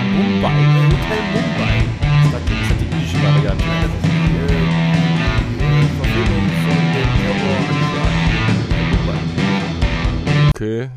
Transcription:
0.01 G2
0.46 D3
0.90 E2, kick, ride
1.14 ride
1.36 snare, ride
1.56 A2, ride
1.69 kick
1.80 E2, kick, ride
2.02 D3, kick, ride
2.24 E2, snare, ride
2.37 snare
2.47 A2, kick, ride
2.69 E2, kick, ride
2.92 E2, ride
3.14 D3, snare, ride
3.37 E2, ride
3.48 kick, snare
3.59 E3, kick, ride
3.82 E2, kick, ride
4.04 E2, snare, ride
4.26 E2, kick, ride
4.48 E2, kick, ride
4.71 ride
4.94 snare, ride
5.16 A2, ride
5.27 kick
5.38 E2, kick, ride
5.60 D3, kick, ride
5.81 E2, snare, ride
5.93 snare
6.03 A2, kick, ride
6.25 G2, kick, ride
6.47 E2, ride
6.71 snare, ride
6.93 B2, ride
7.04 kick, snare
7.14 G2, kick, snare
7.26 snare
7.37 snare
7.48 snare
7.59 D3, snare
7.71 snare
7.81 snare
7.93 snare
8.04 E2, kick, crash
8.27 A2, kick, crash
8.48 E2, snare, crash
8.70 E2, kick, crash
8.93 E2, kick, crash
9.15 E2, crash
9.26 snare
9.38 G2, snare, crash
9.60 E2, crash
9.81 E2, kick, crash
10.04 E2, kick, crash
10.27 D3, snare, crash
10.48 E2

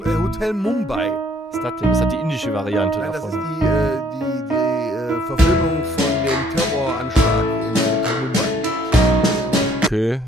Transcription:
0.05 A1 E4
0.65 C#4
0.95 D#4
1.53 E4
1.83 B1 D#4
2.42 C#4
2.73 D#4
3.32 E4
3.61 G#1 D#4
4.21 C#4
4.50 D#4
5.09 E4
5.38 E1 E2 E3 B3 E4 G#4 B4 E5, kick, snare, clap, ride, tambourine
5.55 clap
5.84 tambourine
5.97 B3 C#4 E4 G#4 B4, snare, ride, tambourine
6.13 clap
6.26 E4 G#4 B4, clap
6.55 B3 E4 G#4 B4, snare, ride, tambourine
6.87 E4, clap
7.15 A1 A2 A3 C#4 E4 A4 C#5 E5, kick, snare, clap, ride, tambourine
7.32 clap
7.61 tambourine
7.73 A3 C#4 E4 A4 C#5, snare, ride, tambourine
7.91 clap
8.04 E4 A4 C#5, clap
8.33 A3 C#4 E4 A4 C#5 E5, snare, ride, tambourine
8.64 E4, clap, ride
8.92 B1 B2 B3 C#4 D#4 F#4 B4 C#5 D#5, kick, snare, clap, ride, tambourine
9.09 clap
9.23 snare
9.38 tambourine
9.52 B3 C#4 D#4 F#4 C#5, snare, ride, tambourine
9.68 clap
9.81 D#4 F#4 C#5, snare, clap

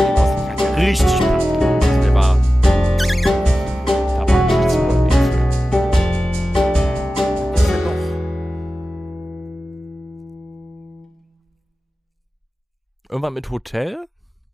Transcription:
Already playing: C2 F3 A3 D4 G4
0.17 C2 C3, kick, closed hi-hat, shaker
0.37 C2, closed hi-hat, shaker
0.58 A3 D4 G4, cross-stick, closed hi-hat, shaker
0.79 kick, closed hi-hat, shaker
0.99 E1 E3 G#3 C#4 F#4, kick, closed hi-hat, shaker
1.03 F#4
1.19 G#3 C#4 E4 F#4, cross-stick, closed hi-hat, shaker
1.40 closed hi-hat, shaker
1.44 D#4
1.60 B1 G#3 C#4 F#4, kick, closed hi-hat, shaker
1.81 B1 B2 G#3 C#4 F#4, kick, cross-stick, closed hi-hat, shaker
2.02 B1, closed hi-hat, shaker
2.22 closed hi-hat, shaker
2.43 kick, closed hi-hat, shaker
2.63 F1 F3 A3 D4 G4, kick, cross-stick, closed hi-hat, shaker
2.84 closed hi-hat, shaker
3.05 closed hi-hat, shaker
3.24 C2 A3 D4 G4, kick, cross-stick, closed hi-hat, shaker
3.46 C2 C3, kick, closed hi-hat, shaker
3.66 C2, closed hi-hat, shaker
3.87 A3 D4 G4, cross-stick, closed hi-hat, shaker
4.07 kick, closed hi-hat, shaker
4.28 E1 E3 G#3 C#4 F#4, kick, closed hi-hat, shaker
4.32 F#4
4.48 G#3 C#4 E4 F#4, cross-stick, closed hi-hat, shaker
4.69 D#4, closed hi-hat, shaker
4.90 B1, kick, closed hi-hat, shaker
5.10 B1 B2 G#3 C#4 F#4, kick, cross-stick, closed hi-hat, shaker
5.31 B1, closed hi-hat, shaker
5.52 closed hi-hat, shaker
5.72 A3 D4 G4, kick, closed hi-hat, shaker
5.93 F1 F3, kick, cross-stick, closed hi-hat, shaker
6.13 closed hi-hat, shaker
6.34 closed hi-hat, shaker
6.54 C2 A3 D4 G4, kick, cross-stick, closed hi-hat, shaker
6.75 C2 C3, kick, closed hi-hat, shaker
6.96 C2, closed hi-hat, shaker
7.16 A3 D4 G4, cross-stick, closed hi-hat, shaker
7.36 kick, closed hi-hat, shaker
7.53 E2 E3, kick, crash, shaker
7.59 G#3
7.64 C#4
7.68 F#4

